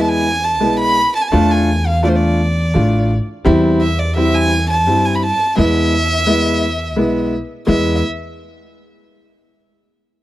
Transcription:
Already playing: E2 G#3 B3 E4
0.01 A5
0.09 G#5
0.44 A5
0.60 B1 G#3 B3 E4
0.79 B5
1.15 A5
1.21 G#5
1.28 A5
1.32 E2 A3 D4 F4
1.51 G#5
1.86 F5
2.03 A3 D4 F4 D5
2.08 C5
2.15 D5
2.74 A1 A3 D4 F4
3.45 E2 G3 C4 E4
3.80 E5
3.99 D5
4.16 G3 C4 E4 E5
4.34 G#5
4.70 A5
4.87 G2 G3 C4 E4
5.05 G#5
5.15 B5
5.23 A5
5.56 E2 G#3 B3 E4 E5
6.26 G#3 B3 E4
6.96 B1 G#3 B3 E4
7.67 E2 G#3 B3 E4 E5

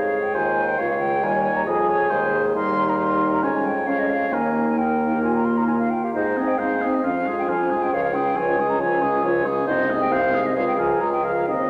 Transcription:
Already playing: F2 G#3 G#4 C#5 F5
0.22 G5
0.33 D#2 F4 C5 G#5
0.68 G5
0.78 C#2 G#3 F4 C#5 F5
0.90 F5
0.99 G5
1.22 D#2 G3 G4 G#5
1.56 A#5
1.66 F2 F3 G#4 D#5 G#5
1.89 C#5
2.10 D#2 G#3 G#4 C5
2.55 D#2 G3 D#4 A#4 C6
2.89 A#5
2.99 C6
3.33 A#5
3.43 F2 G#3 C#4 C#5 G#5
3.55 G#5
3.65 G5
3.87 G#3 C#4 C#5 F5
3.99 D#5
4.10 F5
4.32 D#2 A#3 D#4 A#4 G#5
4.77 A#3 D#4 A#4 G5
5.13 G4
5.23 F4 G#5
5.36 A#5
5.45 C6
5.57 D#4 A#5
5.67 F4 G#5
5.79 F5
5.90 G5
6.04 G4 F5
6.14 G#2 G#3 D#4 C5 D#5
6.36 C4 G#4
6.48 G5
6.58 G#2 G#3 D#4 C5 F5
6.81 C4 G#4
6.94 D#5
7.03 F2 F3 C#4 F4 F5
7.26 G#3 F4 G#4
7.38 G5
7.48 F2 F3 C#4 F4 G#5
7.70 G#3 F4 G#4
7.82 G5
7.92 C#2 F3 F4 C#5 F5
8.04 F5
8.13 G#3 C#4 G#4 G5
8.35 C#2 F3 F4 C#5 G#5
8.58 G#3 C#4 G#4
8.70 A#5
8.79 C#2 F3 F4 C#5 G#5
9.01 G#3 C#4 G#4
9.23 C#2 F3 F4 C#5
9.45 G#3 C#4 G#4
9.67 C2 C4 D#4 C5 D#5
9.90 G#3 C4 G#4
10.01 G5
10.11 C2 C4 D#4 C5 F5
10.33 G#3 C4 G#4
10.46 D#5
10.55 C#2 G#3 F4 G#4 F5
10.68 G5
10.77 F3 G#4 A#4 G#5
11.00 C#2 G#3 F4 G#4 A#5
11.12 G5
11.24 F3 G#4 A#4 F5
11.47 D#2 C4 D#4 D#5

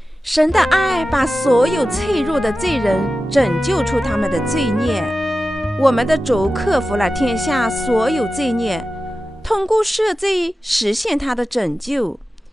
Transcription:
0.49 D#2 C4
0.53 C5
0.87 A#3 A#4
1.09 E2 C#4
1.13 C#5
1.21 A#2 C4
1.25 C5
1.45 F3 A#3 D#4 G#4
1.59 A#3 A#4
1.84 F#3 F#4
1.94 D#2 G#3 G#4
2.32 G#3 G#4
2.56 A#3 A#4
2.66 A#1
2.90 D#3 G#3 C#4 F#4
3.02 C2
3.39 C#2 B3 B4
3.76 A#3 A#4
4.00 C#4 C#5
4.11 G#2
4.35 D#3 G#3 B3 C#4 F#4 B4
4.74 C#4 C#5
4.86 F#2 D#4 D#5
5.63 G#2
5.89 D#3 G#3 C#4 F#4
6.34 D#2
6.40 D#3
6.45 D#2 F#3 A#3 F#5
6.52 F#4
6.59 A#4

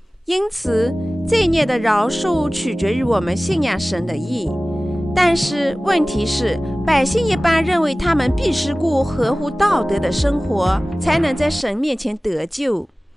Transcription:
0.64 F2 F3 G#3 C4 D#4 F4 C5 D#5 G#5, closed hi-hat
0.92 closed hi-hat
1.14 closed hi-hat
1.39 F1, closed hi-hat
1.61 snare, closed hi-hat
1.87 closed hi-hat
2.07 F3 G#3 C4 D#4, closed hi-hat
2.34 D#2, closed hi-hat
2.56 muted fingered electric bass stroke, closed hi-hat
2.81 F2, closed hi-hat
3.03 D#2, snare, closed hi-hat
3.29 F2, closed hi-hat
3.51 snare, closed hi-hat
3.77 F2, closed hi-hat
3.99 A#2, closed hi-hat
4.25 closed hi-hat
4.45 D#2 F#3 G#3 C#4 F4 C#5 F5, closed hi-hat
4.72 closed hi-hat
4.95 closed hi-hat
5.19 A#1, closed hi-hat
5.42 snare, closed hi-hat
5.68 closed hi-hat
5.88 F#3 G#3 C#4 F4, closed hi-hat
6.15 C#2, closed hi-hat
6.37 closed hi-hat
6.63 A#1, closed hi-hat
6.85 closed hi-hat
7.10 D#2, closed hi-hat
7.32 snare, closed hi-hat
7.58 closed hi-hat
7.80 closed hi-hat
8.06 C#2, closed hi-hat
8.26 F2 F3 G#3 C4 D#4 F4 C5 D#5, kick, closed hi-hat
8.53 closed hi-hat
8.76 closed hi-hat
9.01 F1, closed hi-hat
9.23 snare, closed hi-hat
9.49 closed hi-hat
9.69 F3 G#3 C4 D#4, closed hi-hat
9.96 D#2, closed hi-hat
10.18 F5, muted fingered electric bass stroke, kick, closed hi-hat
10.44 F2, closed hi-hat
10.66 D#2, kick, snare, closed hi-hat
10.92 F2, closed hi-hat
11.14 snare, closed hi-hat
11.39 F2, closed hi-hat

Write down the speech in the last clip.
因此罪孽的饶恕取决于我们信仰神的义。但是问题是，百姓一般认为他们必须过合乎道德的生活，才能在神面前得救。